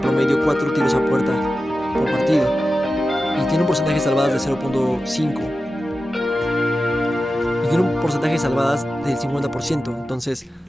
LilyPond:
<<
  \new Staff \with { instrumentName = "Lead electric guitar" } { \time 4/4 \key bes \major \tempo 4 = 118 bes'2. r4 | c''8 d''8 d''8 ees''8 f''8 ees''4 ees''8~ | ees''8 r2. r8 | bes'1~ |
bes'1 | }
  \new Staff \with { instrumentName = "FM electric piano" } { \time 4/4 \key bes \major <bes ees' g' bes'>4~ <bes ees' g' bes'>16 r16 <bes ees' g' a''>4. r8. <bes ees' g' bes'>16 | r1 | r1 | r1 |
r1 | }
  \new Staff \with { instrumentName = "Kora" } { \time 4/4 \key bes \major ees16 g16 bes16 ees'16 ees''16 ees'16 bes16 g16 r16 g16 bes16 ees'16 ees''16 ees'16 bes16 g16 | ees16 g16 c'16 ees'16 ees''16 ees'16 c'16 g16 r16 g16 c'16 ees'16 ees''16 ees'16 c'16 g16 | r1 | r1 |
r1 | }
  \new Staff \with { instrumentName = "Analog synth pad" } { \time 4/4 \key bes \major << { <g bes ees'>1~ | <g bes ees'>1~ | <g bes ees'>1 | <bes, bes d' f' f''>1~ |
<bes, bes d' f' f''>1 | } \\ { r1 | c'1 | bes1 | r1 |
r1 | } >> }
>>